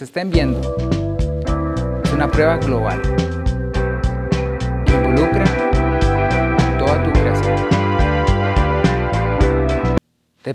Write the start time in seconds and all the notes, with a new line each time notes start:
0.33 C2 C4 E4 B4 D5, kick, closed hi-hat
0.61 E4 B4 D5, closed hi-hat
0.77 B1, snare
0.91 G1, snare, closed hi-hat
1.19 D2, kick, closed hi-hat
1.45 D2 C4 E4 B4 D5, kick, closed hi-hat
1.76 B1, closed hi-hat
2.02 C2 C4 E4 B4 D5, snare, closed hi-hat
2.31 A1 A3 C4 G4 B4, kick, closed hi-hat
2.61 A1, closed hi-hat
2.88 G4 B4, closed hi-hat
2.92 C4
3.04 C2, kick, closed hi-hat
3.18 E2, snare, closed hi-hat
3.31 closed hi-hat
3.46 B1, kick, closed hi-hat
3.74 B1 A3 C4 G4 B4, kick, closed hi-hat
4.03 B1, kick, closed hi-hat
4.31 C2 A3 C4 G4 B4, snare, closed hi-hat
4.60 B1, closed hi-hat
4.86 C2 B3 C4 D4 E4 G4 B4 E5 G5, kick, closed hi-hat
4.91 B4
5.14 C4 E4 G4 B4, closed hi-hat
5.32 B1
5.45 C4 E4 G4 B4, snare, closed hi-hat
5.59 closed hi-hat
5.72 C2 C4 E4 G4, kick, closed hi-hat
5.77 B4
5.88 E4 G4 B4
6.01 G1, kick, closed hi-hat
6.16 G4 B4
6.20 E4
6.30 B1 C4 E4 G4 B4, closed hi-hat
6.57 B1 C4 E4 G4 B4, snare, closed hi-hat
6.85 F1 C4 E4 G4 B4, closed hi-hat
6.99 E4 G4 B4
7.12 G1 G3 D4 F4 G4 A4 F5 B5, kick, closed hi-hat
7.16 F4 B4
7.42 G3 D4 F4 B4, closed hi-hat
7.57 closed hi-hat
7.71 G2 G3 D4 F4 B4, snare, closed hi-hat
7.98 D2 G3 D4 F4 B4, kick, closed hi-hat
8.27 G2, kick, closed hi-hat
8.42 D4 F4 B4
8.56 D2 G3 D4 F4 B4, kick, closed hi-hat
8.69 D4 F4 B4
8.83 B1 G3 D4 F4 B4, snare, closed hi-hat
9.12 A1 G3 D4 F4 B4, closed hi-hat
9.25 F4 B4
9.29 D4
9.38 C2 C3 G3 B3 D4 E4 G4 E5, kick, closed hi-hat
9.43 B4
9.67 C3 G3 B3 E4, closed hi-hat
9.83 B1, snare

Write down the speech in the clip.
estén viendo. Es una prueba global que involucra a toda tu creación. Te